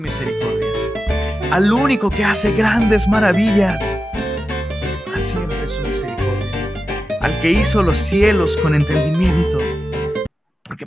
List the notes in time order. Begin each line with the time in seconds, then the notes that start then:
0.04 A1 E3 G3 C#4 E4 A4 B4
0.26 A4
0.40 E3 G3 C#4 E4 A4
0.62 C#5
0.74 E3 G3 C#4 E4 A4
0.95 E5
1.07 D2 D3 A3 C4 F#4 A4 D5
1.40 D3 A3 C4 F#4 A4
1.68 A#4
1.76 D3 A3 C4 F#4 A4
2.08 D#2 D#3 G3 A#3 D4 G4
2.13 F5
2.34 D#5
2.43 C2 D#3 G3 A#3 D4 G4
2.67 G5
2.77 A#1 D#3 G3 A#3 D4 G4
2.81 G5
3.11 A1 E3 G3 C#4 E4 A4 F#5
3.34 E5
3.46 E3 G3 C#4 E4 A4
3.70 G5
3.80 E3 G3 C#4 E4 A4 G5
4.13 D2 D3 A3 C4 F#4 A4
4.18 C5
4.37 A#4
4.48 D3 A3 C4 F#4 A4 C5
4.70 D5
4.82 D3 A3 C4 F#4 A4 C5
5.06 G4
5.16 G1 D3 F3 A#3 D4 G4
5.36 A4
5.49 D3 F3 A#3 D4 G4 A#4
5.70 C5
5.83 D3 F3 A#3 D4 G4 A#4
6.03 F4
6.08 A#4
6.18 G1 D3 F3 A#3 D4 G4 C5
6.41 D5
6.53 D3 F3 A#3 D4 G4
6.75 F5
6.87 D3 F3 A#3 D4 G4 G5
7.10 D#5
7.21 A#1 D3 F3 A#3 D4 G#4 D5
7.53 C2 D3 F3 A#3 D4 G#4
7.57 D5
7.87 D2 D3 F3 A#3 D4 G#4
8.12 G4
8.20 D#2 D#3 G3 C4 G4 A#4
8.26 A4
8.46 A#4
8.57 D#3 G3 C4 G4 A#4
8.80 D5
8.90 D#3 G3 C4 G4 A#4
8.95 D#5
9.14 C5
9.23 D2 D3 G3 C4 D4 G4
9.29 A4
9.59 D3 G3 C4 D4 G4 A4
9.92 D3 G3 C4 D4 G4
10.15 C5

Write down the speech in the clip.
misericordia. Al único que hace grandes maravillas, porque para siempre es su misericordia. Al que hizo los cielos con entendimiento, porque